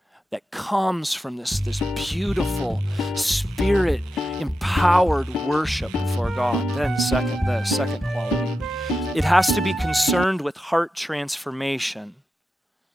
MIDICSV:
0, 0, Header, 1, 5, 480
1, 0, Start_track
1, 0, Key_signature, -2, "minor"
1, 0, Tempo, 295130
1, 2479, Time_signature, 4, 2, 24, 8
1, 16656, End_track
2, 0, Start_track
2, 0, Title_t, "Accordion"
2, 0, Program_c, 0, 21
2, 10153, Note_on_c, 0, 70, 86
2, 10602, Note_off_c, 0, 70, 0
2, 10875, Note_on_c, 0, 74, 66
2, 11103, Note_on_c, 0, 78, 89
2, 11124, Note_off_c, 0, 74, 0
2, 11605, Note_off_c, 0, 78, 0
2, 11619, Note_on_c, 0, 79, 89
2, 12055, Note_off_c, 0, 79, 0
2, 12088, Note_on_c, 0, 79, 102
2, 12529, Note_off_c, 0, 79, 0
2, 12565, Note_on_c, 0, 72, 74
2, 12784, Note_off_c, 0, 72, 0
2, 12803, Note_on_c, 0, 74, 72
2, 12910, Note_off_c, 0, 74, 0
2, 13052, Note_on_c, 0, 74, 88
2, 13714, Note_off_c, 0, 74, 0
2, 14006, Note_on_c, 0, 72, 89
2, 14448, Note_off_c, 0, 72, 0
2, 14738, Note_on_c, 0, 74, 74
2, 14841, Note_off_c, 0, 74, 0
2, 14971, Note_on_c, 0, 78, 97
2, 15410, Note_off_c, 0, 78, 0
2, 15448, Note_on_c, 0, 81, 93
2, 15888, Note_off_c, 0, 81, 0
2, 15924, Note_on_c, 0, 78, 108
2, 16394, Note_off_c, 0, 78, 0
2, 16419, Note_on_c, 0, 78, 82
2, 16654, Note_off_c, 0, 78, 0
2, 16656, End_track
3, 0, Start_track
3, 0, Title_t, "Clean electric guitar"
3, 0, Program_c, 1, 27
3, 2943, Note_on_c, 1, 62, 66
3, 2952, Note_on_c, 1, 67, 62
3, 2961, Note_on_c, 1, 70, 67
3, 3287, Note_off_c, 1, 62, 0
3, 3293, Note_off_c, 1, 67, 0
3, 3293, Note_off_c, 1, 70, 0
3, 3901, Note_on_c, 1, 62, 70
3, 3901, Note_on_c, 1, 67, 66
3, 3912, Note_on_c, 1, 70, 74
3, 4245, Note_off_c, 1, 67, 0
3, 4247, Note_off_c, 1, 62, 0
3, 4251, Note_off_c, 1, 70, 0
3, 4863, Note_on_c, 1, 62, 64
3, 4869, Note_on_c, 1, 67, 62
3, 4884, Note_on_c, 1, 70, 73
3, 5207, Note_off_c, 1, 62, 0
3, 5212, Note_off_c, 1, 67, 0
3, 5214, Note_off_c, 1, 70, 0
3, 5837, Note_on_c, 1, 62, 71
3, 5855, Note_on_c, 1, 67, 66
3, 5865, Note_on_c, 1, 70, 72
3, 6174, Note_off_c, 1, 62, 0
3, 6184, Note_off_c, 1, 67, 0
3, 6185, Note_off_c, 1, 70, 0
3, 6782, Note_on_c, 1, 62, 69
3, 6791, Note_on_c, 1, 69, 73
3, 6796, Note_on_c, 1, 66, 58
3, 7127, Note_off_c, 1, 62, 0
3, 7129, Note_off_c, 1, 66, 0
3, 7131, Note_off_c, 1, 69, 0
3, 7755, Note_on_c, 1, 62, 79
3, 7766, Note_on_c, 1, 66, 66
3, 7777, Note_on_c, 1, 69, 86
3, 8092, Note_off_c, 1, 62, 0
3, 8098, Note_off_c, 1, 66, 0
3, 8104, Note_off_c, 1, 69, 0
3, 8696, Note_on_c, 1, 62, 66
3, 8709, Note_on_c, 1, 66, 58
3, 8718, Note_on_c, 1, 69, 78
3, 9043, Note_off_c, 1, 62, 0
3, 9049, Note_off_c, 1, 66, 0
3, 9054, Note_off_c, 1, 69, 0
3, 9664, Note_on_c, 1, 62, 76
3, 9671, Note_on_c, 1, 66, 68
3, 9682, Note_on_c, 1, 69, 85
3, 10008, Note_off_c, 1, 62, 0
3, 10008, Note_off_c, 1, 66, 0
3, 10016, Note_off_c, 1, 69, 0
3, 10618, Note_on_c, 1, 62, 60
3, 10630, Note_on_c, 1, 67, 56
3, 10639, Note_on_c, 1, 70, 70
3, 10964, Note_off_c, 1, 62, 0
3, 10970, Note_off_c, 1, 67, 0
3, 10974, Note_off_c, 1, 70, 0
3, 11579, Note_on_c, 1, 67, 57
3, 11586, Note_on_c, 1, 62, 66
3, 11593, Note_on_c, 1, 72, 76
3, 11924, Note_off_c, 1, 67, 0
3, 11927, Note_off_c, 1, 62, 0
3, 11931, Note_off_c, 1, 72, 0
3, 12551, Note_on_c, 1, 62, 58
3, 12561, Note_on_c, 1, 67, 49
3, 12564, Note_on_c, 1, 69, 63
3, 12891, Note_off_c, 1, 62, 0
3, 12891, Note_off_c, 1, 67, 0
3, 12896, Note_off_c, 1, 69, 0
3, 13516, Note_on_c, 1, 62, 63
3, 13528, Note_on_c, 1, 67, 68
3, 13537, Note_on_c, 1, 70, 63
3, 13852, Note_off_c, 1, 62, 0
3, 13859, Note_off_c, 1, 67, 0
3, 13860, Note_off_c, 1, 70, 0
3, 14469, Note_on_c, 1, 62, 58
3, 14480, Note_on_c, 1, 66, 59
3, 14494, Note_on_c, 1, 69, 67
3, 14808, Note_off_c, 1, 62, 0
3, 14816, Note_off_c, 1, 66, 0
3, 14818, Note_off_c, 1, 69, 0
3, 15422, Note_on_c, 1, 62, 65
3, 15430, Note_on_c, 1, 66, 48
3, 15434, Note_on_c, 1, 69, 79
3, 15766, Note_off_c, 1, 66, 0
3, 15767, Note_off_c, 1, 62, 0
3, 15771, Note_off_c, 1, 69, 0
3, 16389, Note_on_c, 1, 62, 59
3, 16400, Note_on_c, 1, 66, 51
3, 16403, Note_on_c, 1, 69, 69
3, 16656, Note_off_c, 1, 62, 0
3, 16656, Note_off_c, 1, 66, 0
3, 16656, Note_off_c, 1, 69, 0
3, 16656, End_track
4, 0, Start_track
4, 0, Title_t, "Upright bass"
4, 0, Program_c, 2, 32
4, 2463, Note_on_c, 2, 31, 91
4, 3237, Note_off_c, 2, 31, 0
4, 3431, Note_on_c, 2, 31, 78
4, 3626, Note_off_c, 2, 31, 0
4, 3671, Note_on_c, 2, 34, 77
4, 3867, Note_off_c, 2, 34, 0
4, 3896, Note_on_c, 2, 34, 85
4, 4289, Note_off_c, 2, 34, 0
4, 4392, Note_on_c, 2, 31, 96
4, 5163, Note_off_c, 2, 31, 0
4, 5374, Note_on_c, 2, 31, 75
4, 5560, Note_off_c, 2, 31, 0
4, 5602, Note_on_c, 2, 34, 75
4, 5792, Note_off_c, 2, 34, 0
4, 5835, Note_on_c, 2, 36, 80
4, 6220, Note_off_c, 2, 36, 0
4, 6314, Note_on_c, 2, 38, 91
4, 7084, Note_off_c, 2, 38, 0
4, 7266, Note_on_c, 2, 38, 82
4, 7463, Note_off_c, 2, 38, 0
4, 7509, Note_on_c, 2, 42, 89
4, 7705, Note_off_c, 2, 42, 0
4, 7735, Note_on_c, 2, 42, 92
4, 8128, Note_off_c, 2, 42, 0
4, 8235, Note_on_c, 2, 38, 93
4, 9004, Note_off_c, 2, 38, 0
4, 9186, Note_on_c, 2, 38, 91
4, 9383, Note_off_c, 2, 38, 0
4, 9437, Note_on_c, 2, 42, 81
4, 9629, Note_off_c, 2, 42, 0
4, 9673, Note_on_c, 2, 42, 84
4, 10059, Note_off_c, 2, 42, 0
4, 10146, Note_on_c, 2, 43, 89
4, 10919, Note_off_c, 2, 43, 0
4, 11109, Note_on_c, 2, 46, 88
4, 11496, Note_off_c, 2, 46, 0
4, 11578, Note_on_c, 2, 46, 89
4, 11970, Note_off_c, 2, 46, 0
4, 12061, Note_on_c, 2, 43, 98
4, 12835, Note_off_c, 2, 43, 0
4, 13028, Note_on_c, 2, 46, 99
4, 13416, Note_off_c, 2, 46, 0
4, 13523, Note_on_c, 2, 46, 100
4, 13904, Note_off_c, 2, 46, 0
4, 13983, Note_on_c, 2, 38, 89
4, 14756, Note_off_c, 2, 38, 0
4, 14950, Note_on_c, 2, 42, 87
4, 15336, Note_off_c, 2, 42, 0
4, 15434, Note_on_c, 2, 42, 100
4, 15819, Note_off_c, 2, 42, 0
4, 15915, Note_on_c, 2, 38, 101
4, 16656, Note_off_c, 2, 38, 0
4, 16656, End_track
5, 0, Start_track
5, 0, Title_t, "Drums"
5, 2485, Note_on_c, 9, 74, 67
5, 2648, Note_off_c, 9, 74, 0
5, 2959, Note_on_c, 9, 73, 64
5, 3121, Note_off_c, 9, 73, 0
5, 3200, Note_on_c, 9, 73, 72
5, 3363, Note_off_c, 9, 73, 0
5, 3431, Note_on_c, 9, 74, 55
5, 3593, Note_off_c, 9, 74, 0
5, 3922, Note_on_c, 9, 73, 65
5, 4084, Note_off_c, 9, 73, 0
5, 4162, Note_on_c, 9, 73, 60
5, 4324, Note_off_c, 9, 73, 0
5, 4409, Note_on_c, 9, 74, 64
5, 4572, Note_off_c, 9, 74, 0
5, 4885, Note_on_c, 9, 73, 64
5, 5048, Note_off_c, 9, 73, 0
5, 5116, Note_on_c, 9, 73, 72
5, 5278, Note_off_c, 9, 73, 0
5, 5357, Note_on_c, 9, 74, 52
5, 5519, Note_off_c, 9, 74, 0
5, 5842, Note_on_c, 9, 73, 60
5, 6004, Note_off_c, 9, 73, 0
5, 6088, Note_on_c, 9, 73, 64
5, 6250, Note_off_c, 9, 73, 0
5, 6326, Note_on_c, 9, 74, 64
5, 6488, Note_off_c, 9, 74, 0
5, 6806, Note_on_c, 9, 73, 69
5, 6969, Note_off_c, 9, 73, 0
5, 7037, Note_on_c, 9, 73, 64
5, 7200, Note_off_c, 9, 73, 0
5, 7278, Note_on_c, 9, 74, 55
5, 7441, Note_off_c, 9, 74, 0
5, 7759, Note_on_c, 9, 73, 63
5, 7922, Note_off_c, 9, 73, 0
5, 8010, Note_on_c, 9, 73, 65
5, 8173, Note_off_c, 9, 73, 0
5, 8239, Note_on_c, 9, 74, 60
5, 8401, Note_off_c, 9, 74, 0
5, 8725, Note_on_c, 9, 73, 67
5, 8888, Note_off_c, 9, 73, 0
5, 8967, Note_on_c, 9, 73, 65
5, 9129, Note_off_c, 9, 73, 0
5, 9209, Note_on_c, 9, 74, 58
5, 9371, Note_off_c, 9, 74, 0
5, 9683, Note_on_c, 9, 73, 61
5, 9846, Note_off_c, 9, 73, 0
5, 9921, Note_on_c, 9, 73, 70
5, 10083, Note_off_c, 9, 73, 0
5, 10171, Note_on_c, 9, 74, 62
5, 10333, Note_off_c, 9, 74, 0
5, 10627, Note_on_c, 9, 73, 70
5, 10642, Note_on_c, 9, 63, 67
5, 10790, Note_off_c, 9, 73, 0
5, 10804, Note_off_c, 9, 63, 0
5, 10868, Note_on_c, 9, 73, 69
5, 11031, Note_off_c, 9, 73, 0
5, 11121, Note_on_c, 9, 74, 60
5, 11283, Note_off_c, 9, 74, 0
5, 11357, Note_on_c, 9, 63, 61
5, 11519, Note_off_c, 9, 63, 0
5, 11594, Note_on_c, 9, 63, 78
5, 11603, Note_on_c, 9, 73, 70
5, 11757, Note_off_c, 9, 63, 0
5, 11765, Note_off_c, 9, 73, 0
5, 11841, Note_on_c, 9, 73, 68
5, 12004, Note_off_c, 9, 73, 0
5, 12092, Note_on_c, 9, 74, 63
5, 12254, Note_off_c, 9, 74, 0
5, 12537, Note_on_c, 9, 63, 72
5, 12557, Note_on_c, 9, 73, 59
5, 12699, Note_off_c, 9, 63, 0
5, 12719, Note_off_c, 9, 73, 0
5, 12797, Note_on_c, 9, 73, 70
5, 12959, Note_off_c, 9, 73, 0
5, 13039, Note_on_c, 9, 74, 65
5, 13202, Note_off_c, 9, 74, 0
5, 13509, Note_on_c, 9, 73, 68
5, 13527, Note_on_c, 9, 63, 77
5, 13671, Note_off_c, 9, 73, 0
5, 13690, Note_off_c, 9, 63, 0
5, 13756, Note_on_c, 9, 73, 59
5, 13919, Note_off_c, 9, 73, 0
5, 13994, Note_on_c, 9, 74, 61
5, 14156, Note_off_c, 9, 74, 0
5, 14467, Note_on_c, 9, 73, 63
5, 14493, Note_on_c, 9, 63, 66
5, 14630, Note_off_c, 9, 73, 0
5, 14655, Note_off_c, 9, 63, 0
5, 14710, Note_on_c, 9, 73, 71
5, 14873, Note_off_c, 9, 73, 0
5, 14950, Note_on_c, 9, 74, 55
5, 15113, Note_off_c, 9, 74, 0
5, 15443, Note_on_c, 9, 73, 62
5, 15450, Note_on_c, 9, 63, 78
5, 15605, Note_off_c, 9, 73, 0
5, 15612, Note_off_c, 9, 63, 0
5, 15676, Note_on_c, 9, 73, 63
5, 15839, Note_off_c, 9, 73, 0
5, 15918, Note_on_c, 9, 74, 68
5, 16080, Note_off_c, 9, 74, 0
5, 16392, Note_on_c, 9, 73, 63
5, 16403, Note_on_c, 9, 63, 81
5, 16555, Note_off_c, 9, 73, 0
5, 16565, Note_off_c, 9, 63, 0
5, 16656, End_track
0, 0, End_of_file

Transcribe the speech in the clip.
That comes from this, this beautiful, spirit empowered worship before God. Then, second, the second quality, it has to be concerned with heart transformation.